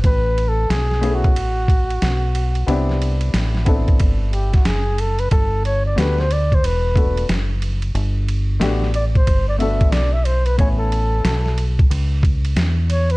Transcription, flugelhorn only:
0, 0, Header, 1, 2, 480
1, 0, Start_track
1, 0, Key_signature, 1, "major"
1, 0, Tempo, 659341
1, 31, Time_signature, 4, 2, 24, 8
1, 9586, End_track
2, 0, Start_track
2, 0, Title_t, "Flugelhorn"
2, 0, Program_c, 0, 56
2, 42, Note_on_c, 0, 71, 109
2, 354, Note_on_c, 0, 69, 103
2, 365, Note_off_c, 0, 71, 0
2, 515, Note_on_c, 0, 68, 92
2, 526, Note_off_c, 0, 69, 0
2, 839, Note_on_c, 0, 66, 94
2, 850, Note_off_c, 0, 68, 0
2, 2035, Note_off_c, 0, 66, 0
2, 3157, Note_on_c, 0, 67, 70
2, 3292, Note_off_c, 0, 67, 0
2, 3309, Note_on_c, 0, 66, 75
2, 3399, Note_on_c, 0, 68, 85
2, 3410, Note_off_c, 0, 66, 0
2, 3642, Note_on_c, 0, 69, 81
2, 3653, Note_off_c, 0, 68, 0
2, 3784, Note_on_c, 0, 71, 88
2, 3795, Note_off_c, 0, 69, 0
2, 3866, Note_off_c, 0, 71, 0
2, 3871, Note_on_c, 0, 69, 108
2, 4094, Note_off_c, 0, 69, 0
2, 4119, Note_on_c, 0, 73, 101
2, 4253, Note_off_c, 0, 73, 0
2, 4269, Note_on_c, 0, 74, 92
2, 4363, Note_on_c, 0, 71, 95
2, 4374, Note_off_c, 0, 74, 0
2, 4514, Note_on_c, 0, 72, 99
2, 4525, Note_off_c, 0, 71, 0
2, 4608, Note_on_c, 0, 74, 98
2, 4618, Note_off_c, 0, 72, 0
2, 4766, Note_on_c, 0, 72, 108
2, 4777, Note_off_c, 0, 74, 0
2, 4847, Note_on_c, 0, 71, 92
2, 4858, Note_off_c, 0, 72, 0
2, 5319, Note_off_c, 0, 71, 0
2, 6521, Note_on_c, 0, 74, 100
2, 6585, Note_off_c, 0, 74, 0
2, 6674, Note_on_c, 0, 72, 96
2, 6890, Note_off_c, 0, 72, 0
2, 6907, Note_on_c, 0, 74, 99
2, 6981, Note_off_c, 0, 74, 0
2, 6985, Note_on_c, 0, 76, 94
2, 7220, Note_on_c, 0, 74, 95
2, 7231, Note_off_c, 0, 76, 0
2, 7376, Note_on_c, 0, 76, 102
2, 7387, Note_off_c, 0, 74, 0
2, 7465, Note_on_c, 0, 72, 85
2, 7476, Note_off_c, 0, 76, 0
2, 7614, Note_on_c, 0, 71, 102
2, 7625, Note_off_c, 0, 72, 0
2, 7708, Note_off_c, 0, 71, 0
2, 7712, Note_on_c, 0, 73, 93
2, 7778, Note_off_c, 0, 73, 0
2, 7850, Note_on_c, 0, 69, 88
2, 8545, Note_off_c, 0, 69, 0
2, 9402, Note_on_c, 0, 73, 95
2, 9549, Note_on_c, 0, 71, 107
2, 9560, Note_off_c, 0, 73, 0
2, 9586, Note_off_c, 0, 71, 0
2, 9586, End_track
0, 0, End_of_file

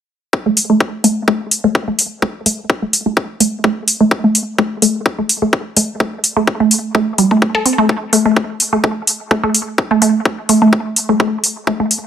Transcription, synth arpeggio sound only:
0, 0, Header, 1, 2, 480
1, 0, Start_track
1, 0, Key_signature, 0, "minor"
1, 0, Tempo, 472441
1, 339, Time_signature, 4, 2, 24, 8
1, 12259, End_track
2, 0, Start_track
2, 0, Title_t, "Synth arpeggio sound"
2, 0, Program_c, 0, 84
2, 467, Note_on_c, 0, 57, 74
2, 495, Note_off_c, 0, 57, 0
2, 708, Note_on_c, 0, 57, 74
2, 777, Note_off_c, 0, 57, 0
2, 1057, Note_on_c, 0, 57, 73
2, 1090, Note_off_c, 0, 57, 0
2, 1299, Note_on_c, 0, 57, 79
2, 1379, Note_off_c, 0, 57, 0
2, 1668, Note_on_c, 0, 57, 76
2, 1695, Note_off_c, 0, 57, 0
2, 1908, Note_on_c, 0, 57, 73
2, 1976, Note_off_c, 0, 57, 0
2, 2258, Note_on_c, 0, 57, 83
2, 2290, Note_off_c, 0, 57, 0
2, 2499, Note_on_c, 0, 57, 75
2, 2579, Note_off_c, 0, 57, 0
2, 2869, Note_on_c, 0, 57, 73
2, 2896, Note_off_c, 0, 57, 0
2, 3109, Note_on_c, 0, 57, 74
2, 3177, Note_off_c, 0, 57, 0
2, 3458, Note_on_c, 0, 57, 75
2, 3491, Note_off_c, 0, 57, 0
2, 3700, Note_on_c, 0, 57, 83
2, 3779, Note_off_c, 0, 57, 0
2, 4070, Note_on_c, 0, 57, 73
2, 4096, Note_off_c, 0, 57, 0
2, 4308, Note_on_c, 0, 57, 74
2, 4376, Note_off_c, 0, 57, 0
2, 4658, Note_on_c, 0, 57, 75
2, 4691, Note_off_c, 0, 57, 0
2, 4899, Note_on_c, 0, 57, 77
2, 4979, Note_off_c, 0, 57, 0
2, 5269, Note_on_c, 0, 57, 74
2, 5296, Note_off_c, 0, 57, 0
2, 5508, Note_on_c, 0, 57, 74
2, 5576, Note_off_c, 0, 57, 0
2, 5859, Note_on_c, 0, 57, 72
2, 5891, Note_off_c, 0, 57, 0
2, 6097, Note_on_c, 0, 57, 82
2, 6178, Note_off_c, 0, 57, 0
2, 6468, Note_on_c, 0, 57, 77
2, 6495, Note_off_c, 0, 57, 0
2, 6708, Note_on_c, 0, 57, 75
2, 6777, Note_off_c, 0, 57, 0
2, 7059, Note_on_c, 0, 57, 78
2, 7091, Note_off_c, 0, 57, 0
2, 7300, Note_on_c, 0, 55, 75
2, 7331, Note_off_c, 0, 55, 0
2, 7430, Note_on_c, 0, 57, 76
2, 7456, Note_off_c, 0, 57, 0
2, 7668, Note_on_c, 0, 69, 101
2, 7713, Note_off_c, 0, 69, 0
2, 7778, Note_on_c, 0, 60, 71
2, 7832, Note_off_c, 0, 60, 0
2, 7908, Note_on_c, 0, 57, 98
2, 7976, Note_off_c, 0, 57, 0
2, 8259, Note_on_c, 0, 57, 74
2, 8291, Note_off_c, 0, 57, 0
2, 8387, Note_on_c, 0, 57, 77
2, 8456, Note_off_c, 0, 57, 0
2, 8867, Note_on_c, 0, 57, 75
2, 8895, Note_off_c, 0, 57, 0
2, 8978, Note_on_c, 0, 57, 77
2, 9058, Note_off_c, 0, 57, 0
2, 9458, Note_on_c, 0, 57, 80
2, 9491, Note_off_c, 0, 57, 0
2, 9587, Note_on_c, 0, 57, 78
2, 9656, Note_off_c, 0, 57, 0
2, 10068, Note_on_c, 0, 57, 78
2, 10096, Note_off_c, 0, 57, 0
2, 10179, Note_on_c, 0, 57, 74
2, 10259, Note_off_c, 0, 57, 0
2, 10659, Note_on_c, 0, 57, 76
2, 10691, Note_off_c, 0, 57, 0
2, 10788, Note_on_c, 0, 57, 74
2, 10856, Note_off_c, 0, 57, 0
2, 11268, Note_on_c, 0, 57, 73
2, 11296, Note_off_c, 0, 57, 0
2, 11377, Note_on_c, 0, 57, 82
2, 11458, Note_off_c, 0, 57, 0
2, 11858, Note_on_c, 0, 57, 85
2, 11890, Note_off_c, 0, 57, 0
2, 11988, Note_on_c, 0, 57, 77
2, 12057, Note_off_c, 0, 57, 0
2, 12259, End_track
0, 0, End_of_file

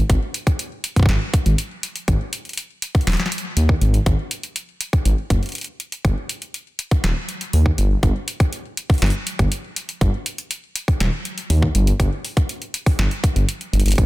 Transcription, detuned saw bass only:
0, 0, Header, 1, 2, 480
1, 0, Start_track
1, 0, Tempo, 495868
1, 93, Time_signature, 4, 2, 24, 8
1, 13608, End_track
2, 0, Start_track
2, 0, Title_t, "Detuned saw bass"
2, 0, Program_c, 0, 39
2, 93, Note_on_c, 0, 32, 100
2, 176, Note_off_c, 0, 32, 0
2, 1054, Note_on_c, 0, 32, 97
2, 1136, Note_off_c, 0, 32, 0
2, 1413, Note_on_c, 0, 32, 103
2, 1496, Note_off_c, 0, 32, 0
2, 2013, Note_on_c, 0, 32, 98
2, 2096, Note_off_c, 0, 32, 0
2, 2973, Note_on_c, 0, 27, 92
2, 3056, Note_off_c, 0, 27, 0
2, 3452, Note_on_c, 0, 39, 93
2, 3619, Note_off_c, 0, 39, 0
2, 3692, Note_on_c, 0, 32, 85
2, 3858, Note_off_c, 0, 32, 0
2, 3932, Note_on_c, 0, 32, 96
2, 4016, Note_off_c, 0, 32, 0
2, 4892, Note_on_c, 0, 32, 92
2, 4976, Note_off_c, 0, 32, 0
2, 5132, Note_on_c, 0, 30, 99
2, 5216, Note_off_c, 0, 30, 0
2, 5853, Note_on_c, 0, 31, 93
2, 5936, Note_off_c, 0, 31, 0
2, 6813, Note_on_c, 0, 27, 92
2, 6896, Note_off_c, 0, 27, 0
2, 7294, Note_on_c, 0, 39, 91
2, 7459, Note_off_c, 0, 39, 0
2, 7533, Note_on_c, 0, 31, 88
2, 7699, Note_off_c, 0, 31, 0
2, 7772, Note_on_c, 0, 31, 95
2, 7856, Note_off_c, 0, 31, 0
2, 8732, Note_on_c, 0, 31, 99
2, 8815, Note_off_c, 0, 31, 0
2, 9092, Note_on_c, 0, 31, 102
2, 9176, Note_off_c, 0, 31, 0
2, 9691, Note_on_c, 0, 31, 96
2, 9775, Note_off_c, 0, 31, 0
2, 10652, Note_on_c, 0, 27, 84
2, 10735, Note_off_c, 0, 27, 0
2, 11131, Note_on_c, 0, 39, 88
2, 11298, Note_off_c, 0, 39, 0
2, 11372, Note_on_c, 0, 31, 90
2, 11538, Note_off_c, 0, 31, 0
2, 11613, Note_on_c, 0, 31, 99
2, 11696, Note_off_c, 0, 31, 0
2, 12572, Note_on_c, 0, 31, 99
2, 12656, Note_off_c, 0, 31, 0
2, 12932, Note_on_c, 0, 31, 103
2, 13015, Note_off_c, 0, 31, 0
2, 13292, Note_on_c, 0, 31, 100
2, 13376, Note_off_c, 0, 31, 0
2, 13412, Note_on_c, 0, 31, 95
2, 13496, Note_off_c, 0, 31, 0
2, 13533, Note_on_c, 0, 32, 95
2, 13608, Note_off_c, 0, 32, 0
2, 13608, End_track
0, 0, End_of_file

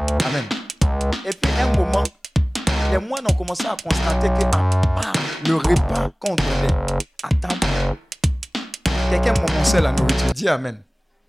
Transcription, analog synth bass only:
0, 0, Header, 1, 2, 480
1, 0, Start_track
1, 0, Key_signature, 2, "minor"
1, 0, Tempo, 618557
1, 633, Time_signature, 4, 2, 24, 8
1, 8009, End_track
2, 0, Start_track
2, 0, Title_t, "Analog synth bass"
2, 0, Program_c, 0, 38
2, 0, Note_on_c, 0, 38, 97
2, 138, Note_off_c, 0, 38, 0
2, 632, Note_on_c, 0, 37, 99
2, 858, Note_off_c, 0, 37, 0
2, 1112, Note_on_c, 0, 37, 100
2, 1578, Note_off_c, 0, 37, 0
2, 2071, Note_on_c, 0, 37, 101
2, 2297, Note_off_c, 0, 37, 0
2, 3029, Note_on_c, 0, 35, 97
2, 3496, Note_off_c, 0, 35, 0
2, 3508, Note_on_c, 0, 42, 97
2, 3875, Note_off_c, 0, 42, 0
2, 4379, Note_on_c, 0, 33, 102
2, 4457, Note_off_c, 0, 33, 0
2, 4470, Note_on_c, 0, 30, 100
2, 4697, Note_off_c, 0, 30, 0
2, 4954, Note_on_c, 0, 30, 99
2, 5419, Note_off_c, 0, 30, 0
2, 5912, Note_on_c, 0, 30, 101
2, 6138, Note_off_c, 0, 30, 0
2, 6872, Note_on_c, 0, 35, 96
2, 7338, Note_off_c, 0, 35, 0
2, 7352, Note_on_c, 0, 35, 100
2, 7578, Note_off_c, 0, 35, 0
2, 7592, Note_on_c, 0, 35, 100
2, 8009, Note_off_c, 0, 35, 0
2, 8009, End_track
0, 0, End_of_file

